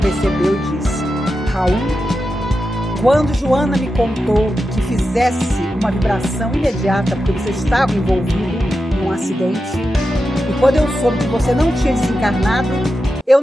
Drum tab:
CC |x---------------|----------------|----------------|----------------|
RD |----------------|----------------|b---b---b---b---|b---b---b---b---|
HH |-xx-xxx-xxxxxxxx|xxxxx-xxxxxx----|----------------|----------------|
SD |----o-o-----o---|----o-------o---|-o--o------oo---|----o-------o---|
T1 |----------------|-------------o--|----------------|----------------|
T2 |----------------|--------------o-|----------------|----------------|
FT |----------------|---------------o|----------------|----------------|
BD |o-o-----o-----o-|o-o-----o-------|o-----o---o---o-|o----o----o----o|

CC |x---------------|----------------|x---------------|----------------|
RD |----b---b---b---|b---b-----------|----------------|----------------|
HH |----------------|----------------|-xxxx-xxxxx-x-x-|xxx-x-xxxxxxxxxx|
SD |----o-------o---|-o--o-------o---|----o-------o---|----o-------o---|
T1 |----------------|----------------|----------------|----------------|
T2 |----------------|--------------o-|----------------|----------------|
FT |----------------|---------------o|----------------|----------------|
BD |o-----o---o---o-|o--o--o---------|o-o-----o-----o-|o-o-----o-----o-|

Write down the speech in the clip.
recebeu e disse: Raul, quando Joana me contou que fizesse uma vibração imediata, porque você estava envolvido num acidente, e quando eu soube que você não tinha desencarnado, eu